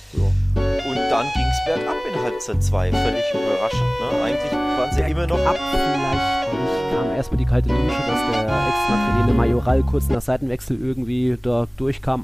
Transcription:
0.17 upright bass F#1
0.55 steel-string acoustic guitar C#4 F#4 A4 C#5, violin C#5
0.79 violin F5
0.94 steel-string acoustic guitar C#4 F#4 A4 C#5, violin F#5
1.16 violin G#5
1.35 upright bass B1, violin F#5
1.67 violin D5
1.76 steel-string acoustic guitar D4 F#4 A4 B4, violin B4
2.15 steel-string acoustic guitar D4 F#4 A4 B4
2.54 upright bass F#1
2.92 steel-string acoustic guitar C#4 F#4 A4 C#5, violin F#5
3.16 violin D5
3.32 steel-string acoustic guitar C#4 F#4 A4 C#5, violin C#5
3.72 upright bass B1, violin B4
4.11 steel-string acoustic guitar D4 F#4 B4 C#5, violin C#5
4.16 accordion F#3
4.32 violin D5
4.37 accordion B3
4.51 steel-string acoustic guitar D4 F#4 B4 C#5, accordion D4, violin F#5
4.91 upright bass C#2
5.33 steel-string acoustic guitar C#4 F#4 G#4 C#5, violin C#5
5.37 accordion G#3
5.56 accordion C#4, violin F5
5.73 steel-string acoustic guitar C#4 F#4 G#4 C#5, violin F#5
5.77 accordion C#4
5.94 accordion F4, violin G#5
6.12 upright bass F#2, accordion C#4, violin F#5
6.42 accordion A#3, violin C#5
6.51 accordion F#3, steel-string acoustic guitar C#4 E4 F#4 A#4, violin A#4
6.91 steel-string acoustic guitar C#4 E4 F#4 A#4
7.32 upright bass B1
7.68 accordion F#3, steel-string acoustic guitar B3 D4 F#4 B4, violin B4
7.89 accordion C#4, violin F5
8.09 steel-string acoustic guitar B3 D4 F#4 B4, accordion D4, violin F#5
8.31 accordion D4, violin F#5
8.48 upright bass C#2, accordion F4, violin G#5
8.88 steel-string acoustic guitar G#3 C#4 F4 G#4
9.11 upright bass G#1
9.28 upright bass B1, steel-string acoustic guitar G#3 C#4 F4 G#4
9.50 upright bass C#2
9.69 upright bass C#2
10.09 steel-string acoustic guitar G#3 C#4 F#4 G#4, violin C#5

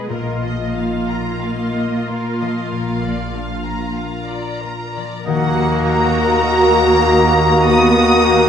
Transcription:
Already playing: harp B2 G#3 B3 D#4 G#4 D#5
0.09 double bass section A#1, harp A#2, cello section A#3, viola section F4, violin section A#4 D#5
0.43 harp F3, violin section D#5
0.76 harp D#4, violin section F5
1.08 harp F4, violin section A#5
1.42 harp A#4, violin section D#5 F5
1.76 harp F4, violin section D#5
2.09 harp A#3, violin section A#4 F5
2.40 harp F3, violin section D#5
2.72 double bass section A#1, harp A#2, violin section A#4
3.03 harp F3, violin section D5
3.34 harp D4, violin section F5
3.64 harp F4, violin section A#5
3.95 harp A#4, violin section F5 A#5
4.25 violin section D5
4.30 harp F4
4.60 violin section A#4
4.64 harp A#3
4.93 harp F3, violin section D5
5.23 double bass section D#2, harp D#3, viola section A#3 F#4, bassoon A#3, clarinet F#4, violin section A#4, oboe D#5, flute section A#5
5.28 cello section D#2, french horn section A#3 F#4, violin section F#5
5.57 harp A#3
5.86 harp F#4, violin section A#5
6.15 harp A#4
6.43 viola section A#3, harp D#5
6.74 harp A#4
7.05 harp D#4
7.38 harp A#3
7.66 harp D#3, viola section B3 F#4, violin section F#4 D#6
7.97 harp D#4
8.24 viola section A#3, harp F#4, violin section A#4

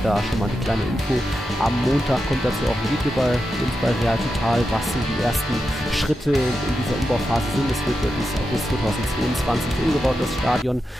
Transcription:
0.00 picked electric bass B1, distorted electric guitar B2 F#3
0.16 picked electric bass A2, distorted electric guitar B2 F#3 B3, snare
0.32 picked electric bass B1, distorted electric guitar B2 F#3, kick, snare
0.49 picked electric bass B1, distorted electric guitar B2 F#3
0.65 picked electric bass B1, distorted electric guitar B2 F#3 B3, kick, mid tom
0.83 picked electric bass B1, distorted electric guitar B2 F#3, floor tom
0.99 picked electric bass G1, distorted electric guitar G2 D3 G3, kick, crash
1.16 snare
1.32 picked electric bass G1, distorted electric guitar G2 D3 G3, kick, crash
1.49 picked electric bass G1, distorted electric guitar G2 D3 G3, snare
1.66 picked electric bass G1, distorted electric guitar G2 D3 G3, kick, crash
1.82 picked electric bass D2, snare
1.91 kick
1.99 picked electric bass G#1, distorted electric guitar G2 D3 G3, kick, crash
2.15 picked electric bass A1, distorted electric guitar A2 E3 A3, snare
2.25 kick
2.32 picked electric bass A1, distorted electric guitar A2 E3 A3, kick, crash
2.51 snare
2.66 picked electric bass A1, distorted electric guitar A2 E3 A3, kick, crash
2.84 picked electric bass A1, distorted electric guitar A2 E3 A3, snare
3.00 picked electric bass A1, distorted electric guitar A2 E3 A3, kick, crash
3.17 picked electric bass E2, snare
3.26 kick
3.34 picked electric bass A1, distorted electric guitar A2 E3 A3, kick, crash
3.52 distorted electric guitar A2 E3 A3, snare
3.60 kick
3.68 picked electric bass B1, distorted electric guitar E2 B2 E3, kick, crash
3.86 snare
4.01 picked electric bass B1, distorted electric guitar E2 B2 E3, kick, crash
4.17 picked electric bass B1, distorted electric guitar E2 B2 E3, snare
4.35 picked electric bass B1, distorted electric guitar E2 B2 E3, kick, crash
4.51 picked electric bass F#2, snare
4.60 kick
4.68 distorted electric guitar E2 B2 E3, picked electric bass E2, kick, crash
4.85 distorted electric guitar E2 B2 E3, snare
4.94 kick
5.02 picked electric bass D2, distorted electric guitar D3 A3 D4, kick, crash
5.19 snare
5.34 picked electric bass D2, distorted electric guitar D3 A3 D4, kick, crash
5.50 picked electric bass D2, distorted electric guitar D3 A3 D4, snare
5.68 picked electric bass D2, distorted electric guitar D3 A3 D4, kick, crash
5.85 picked electric bass A1, snare
5.93 kick
6.01 kick, crash
6.33 picked electric bass G1, distorted electric guitar G2 D3 G3, kick, crash
6.52 picked electric bass G1, snare
6.69 picked electric bass G1, kick, crash
6.85 picked electric bass G1, snare
7.02 picked electric bass G1, kick, crash
7.18 picked electric bass E2, snare
7.36 picked electric bass G1, kick, crash
7.52 picked electric bass D2, snare
7.69 picked electric bass G1, distorted electric guitar G2 D3 G3, kick, crash
7.86 picked electric bass G1, snare
8.03 picked electric bass D2, kick, crash
8.20 picked electric bass G1, snare
8.36 picked electric bass G1, kick, crash
8.55 snare
8.70 picked electric bass G1, kick, crash
8.86 picked electric bass G1, snare
9.03 picked electric bass E1, distorted electric guitar E2 B2 E3, kick, crash
9.21 picked electric bass E1, snare
9.37 picked electric bass E1, kick, crash
9.55 picked electric bass E1, snare
9.71 picked electric bass E1, kick, crash
9.88 picked electric bass D2, snare
10.05 picked electric bass E1, kick, crash
10.21 picked electric bass G1, snare
10.38 picked electric bass A1, distorted electric guitar A2 E3 A3, kick, crash
10.55 picked electric bass A1, snare

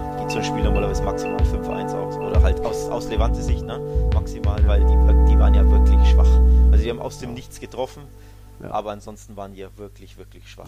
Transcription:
Already playing: analog synth pad D3 B3 A4
0.12 cabasa
0.30 cabasa, claves
0.44 cabasa
0.62 sub bass A1
0.75 sub bass F#1, cabasa, claves
0.94 sub bass F#1, cabasa
1.07 cabasa
1.25 claves
1.39 sub bass A1, kick, cabasa
1.58 cabasa
1.71 cabasa, claves
2.03 cabasa
2.21 cabasa, claves
2.35 sub bass B1, kick
2.67 cabasa, claves
2.85 cabasa
2.99 cabasa
3.17 sub bass A1, claves
3.30 sub bass F#1, cabasa
3.48 sub bass F#1, kick, cabasa
3.63 cabasa, claves
3.94 sub bass A1, cabasa
4.12 kick, cabasa, claves
4.44 kick
4.58 sub bass B1, analog synth pad D3 B3 A4, kick

